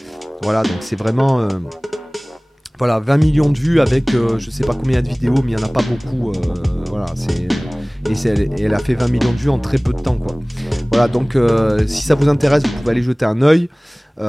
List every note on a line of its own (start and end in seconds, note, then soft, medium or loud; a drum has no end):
0.00 0.63 E1 loud
0.00 closed hi-hat medium
0.13 closed hi-hat medium
0.22 closed hi-hat medium
0.43 kick medium
0.43 cross-stick medium
0.43 open hi-hat medium
0.65 1.27 D2 medium
0.65 snare loud
0.65 closed hi-hat medium
0.98 closed hi-hat medium
1.07 closed hi-hat medium
1.20 cross-stick medium
1.29 2.13 E2 loud
1.29 closed hi-hat medium
1.50 kick loud
1.50 closed hi-hat medium
1.72 closed hi-hat soft
1.84 cross-stick medium
1.84 closed hi-hat medium
1.93 cross-stick medium
1.93 closed hi-hat medium
2.14 2.36 E1 loud
2.14 cross-stick medium
2.14 open hi-hat medium
3.22 4.49 E1 medium
3.22 kick loud
3.22 closed hi-hat medium
3.43 closed hi-hat medium
3.65 closed hi-hat medium
3.86 kick medium
3.86 cross-stick medium
3.86 open hi-hat loud
3.90 closed hi-hat medium
3.93 closed hi-hat medium
4.07 snare loud
4.07 closed hi-hat medium
4.29 closed hi-hat medium
4.50 5.13 F#1 loud
4.63 cross-stick medium
4.63 closed hi-hat medium
4.72 closed hi-hat medium
4.84 closed hi-hat soft
4.93 kick loud
4.93 closed hi-hat medium
5.15 5.56 G1 medium
5.15 closed hi-hat medium
5.27 cross-stick medium
5.36 cross-stick medium
5.36 closed hi-hat medium
5.58 5.99 E1 medium
5.58 cross-stick medium
5.58 open hi-hat loud
5.62 closed hi-hat medium
5.65 closed hi-hat medium
5.79 snare loud
5.79 closed hi-hat medium
6.00 6.63 E1 loud
6.00 closed hi-hat medium
6.34 closed hi-hat medium
6.43 kick loud
6.43 closed hi-hat medium
6.56 closed hi-hat soft
6.64 7.92 E1 loud
6.64 kick loud
6.64 closed hi-hat medium
6.86 closed hi-hat medium
7.07 closed hi-hat medium
7.29 kick medium
7.29 cross-stick medium
7.29 open hi-hat medium
7.33 closed hi-hat medium
7.36 closed hi-hat medium
7.50 snare loud
7.50 closed hi-hat medium
7.72 closed hi-hat medium
7.93 8.56 F#1 loud
8.05 cross-stick medium
8.05 closed hi-hat medium
8.15 closed hi-hat medium
8.27 closed hi-hat soft
8.36 kick loud
8.36 closed hi-hat medium
8.57 8.99 G1 medium
8.57 closed hi-hat medium
8.70 cross-stick medium
8.79 cross-stick medium
8.79 closed hi-hat medium
9.00 9.85 B1 loud
9.00 cross-stick medium
9.00 closed hi-hat medium
9.00 open hi-hat medium
9.07 closed hi-hat medium
9.21 snare loud
9.21 closed hi-hat medium
9.43 closed hi-hat medium
9.77 closed hi-hat medium
9.86 10.06 E1 loud
9.86 kick loud
9.86 closed hi-hat medium
9.98 closed hi-hat soft
10.07 11.35 E1 medium
10.07 kick loud
10.07 closed hi-hat medium
10.29 closed hi-hat soft
10.50 closed hi-hat medium
10.72 kick medium
10.72 cross-stick medium
10.72 open hi-hat medium
10.76 closed hi-hat medium
10.79 closed hi-hat medium
10.93 snare loud
10.93 closed hi-hat medium
11.14 closed hi-hat medium
11.36 11.99 F#1 loud
11.48 cross-stick medium
11.48 closed hi-hat medium
11.57 closed hi-hat medium
11.70 closed hi-hat soft
11.79 kick loud
11.79 closed hi-hat medium
12.00 12.42 G1 medium
12.00 closed hi-hat soft
12.12 cross-stick medium
12.22 cross-stick medium
12.22 closed hi-hat medium
12.43 12.85 E1 loud
12.43 cross-stick medium
12.43 open hi-hat medium
12.47 closed hi-hat medium
12.50 closed hi-hat medium
12.64 snare loud
12.64 closed hi-hat medium
12.86 13.04 E1 loud
12.86 closed hi-hat medium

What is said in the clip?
voilà, donc c'est vraiment voilà, 20 millions de vues avec euh, je sais pas combien de vidéos, mais il n'y en a pas beaucoup. Euh, voilà, c'est euh, et, elle a fait 20 millions de vues en très peu de temps, quoi. Voilà, donc si ça vous intéresse, vous pouvez aller jeter un œil.